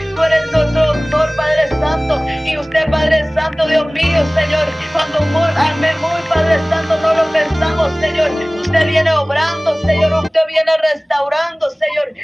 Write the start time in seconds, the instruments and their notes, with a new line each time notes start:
Already playing: fingered electric bass G1, tonewheel organ D3 E3 A#4, grand piano C4 E4 A#4, lead electric guitar G4
0.16 lead electric guitar A#4
0.54 fingered electric bass A#1, clean electric guitar E3 A#3 D4
0.94 clean electric guitar C3 E3 A#3 D4, lead electric guitar C5
1.69 fingered electric bass C2, clean electric guitar C3 E3 A#3 D4, tonewheel organ D3 E3, grand piano C4 E4 A4, lead electric guitar G5
2.11 lead electric guitar G5
2.87 fingered electric bass D2, clean electric guitar E3 A#3 D4
3.64 clean electric guitar E3 A#3 D4
4.03 fingered electric bass E2, clean electric guitar C3 E3 A#3 D4, lead electric guitar C5 D#5
4.43 lead electric guitar C5 D#5
4.81 lead electric guitar C5 D#5
5.19 fingered electric bass G2, clean electric guitar E3 A#3 D4, lead electric guitar E4 C5
5.57 clean electric guitar C3 E3 A#3 D4, lead electric guitar E4 C5
5.97 lead electric guitar E4 C5
6.35 fingered electric bass F2, clean electric guitar F3 A3 D#4 G4, tonewheel organ G3 D#4 A4, grand piano D#4 G4 A4, lead electric guitar D#4 G4
6.76 lead electric guitar D#4 G4
7.15 lead electric guitar D#4 G4
7.50 fingered electric bass D#2, clean electric guitar A3 D#4 G4
7.54 lead electric guitar F4
8.29 clean electric guitar A3 D#4 G4
8.67 fingered electric bass G2, clean electric guitar F3 A3 D#4 G4
9.48 lead electric guitar D5
9.83 fingered electric bass F2, clean electric guitar A3 D#4 G4
10.23 clean electric guitar F3 A3 D#4 G4, lead electric guitar C5